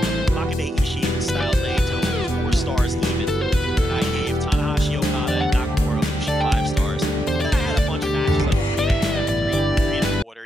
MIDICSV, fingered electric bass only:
0, 0, Header, 1, 2, 480
1, 0, Start_track
1, 0, Key_signature, 1, "major"
1, 0, Tempo, 500000
1, 502, Time_signature, 4, 2, 24, 8
1, 9815, End_track
2, 0, Start_track
2, 0, Title_t, "Fingered electric bass"
2, 0, Program_c, 0, 33
2, 28, Note_on_c, 0, 33, 95
2, 199, Note_off_c, 0, 33, 0
2, 266, Note_on_c, 0, 28, 96
2, 610, Note_off_c, 0, 28, 0
2, 744, Note_on_c, 0, 28, 93
2, 916, Note_off_c, 0, 28, 0
2, 982, Note_on_c, 0, 28, 94
2, 1155, Note_off_c, 0, 28, 0
2, 1222, Note_on_c, 0, 30, 79
2, 1395, Note_off_c, 0, 30, 0
2, 1467, Note_on_c, 0, 28, 96
2, 1638, Note_off_c, 0, 28, 0
2, 1706, Note_on_c, 0, 28, 85
2, 1877, Note_off_c, 0, 28, 0
2, 1940, Note_on_c, 0, 28, 94
2, 2114, Note_off_c, 0, 28, 0
2, 2178, Note_on_c, 0, 28, 90
2, 2352, Note_off_c, 0, 28, 0
2, 2426, Note_on_c, 0, 28, 102
2, 2597, Note_off_c, 0, 28, 0
2, 2665, Note_on_c, 0, 28, 96
2, 2837, Note_off_c, 0, 28, 0
2, 2896, Note_on_c, 0, 28, 106
2, 3071, Note_off_c, 0, 28, 0
2, 3136, Note_on_c, 0, 30, 89
2, 3311, Note_off_c, 0, 30, 0
2, 3382, Note_on_c, 0, 28, 98
2, 3555, Note_off_c, 0, 28, 0
2, 3619, Note_on_c, 0, 28, 91
2, 3793, Note_off_c, 0, 28, 0
2, 3854, Note_on_c, 0, 28, 97
2, 4030, Note_off_c, 0, 28, 0
2, 4091, Note_on_c, 0, 28, 89
2, 4268, Note_off_c, 0, 28, 0
2, 4339, Note_on_c, 0, 38, 106
2, 4513, Note_off_c, 0, 38, 0
2, 4581, Note_on_c, 0, 38, 96
2, 4754, Note_off_c, 0, 38, 0
2, 4813, Note_on_c, 0, 38, 99
2, 4989, Note_off_c, 0, 38, 0
2, 5054, Note_on_c, 0, 40, 83
2, 5230, Note_off_c, 0, 40, 0
2, 5301, Note_on_c, 0, 38, 98
2, 5474, Note_off_c, 0, 38, 0
2, 5539, Note_on_c, 0, 38, 96
2, 5713, Note_off_c, 0, 38, 0
2, 5774, Note_on_c, 0, 38, 96
2, 5950, Note_off_c, 0, 38, 0
2, 6017, Note_on_c, 0, 38, 91
2, 6192, Note_off_c, 0, 38, 0
2, 6259, Note_on_c, 0, 38, 102
2, 6433, Note_off_c, 0, 38, 0
2, 6498, Note_on_c, 0, 38, 91
2, 6672, Note_off_c, 0, 38, 0
2, 6739, Note_on_c, 0, 38, 100
2, 6913, Note_off_c, 0, 38, 0
2, 6980, Note_on_c, 0, 40, 84
2, 7153, Note_off_c, 0, 40, 0
2, 7220, Note_on_c, 0, 38, 106
2, 7394, Note_off_c, 0, 38, 0
2, 7459, Note_on_c, 0, 38, 101
2, 7633, Note_off_c, 0, 38, 0
2, 7699, Note_on_c, 0, 38, 99
2, 7873, Note_off_c, 0, 38, 0
2, 7939, Note_on_c, 0, 38, 92
2, 8113, Note_off_c, 0, 38, 0
2, 8181, Note_on_c, 0, 31, 105
2, 8354, Note_off_c, 0, 31, 0
2, 8419, Note_on_c, 0, 31, 102
2, 8593, Note_off_c, 0, 31, 0
2, 8665, Note_on_c, 0, 31, 104
2, 8837, Note_off_c, 0, 31, 0
2, 8900, Note_on_c, 0, 33, 85
2, 9074, Note_off_c, 0, 33, 0
2, 9144, Note_on_c, 0, 31, 104
2, 9316, Note_off_c, 0, 31, 0
2, 9381, Note_on_c, 0, 31, 86
2, 9554, Note_off_c, 0, 31, 0
2, 9623, Note_on_c, 0, 31, 99
2, 9795, Note_off_c, 0, 31, 0
2, 9815, End_track
0, 0, End_of_file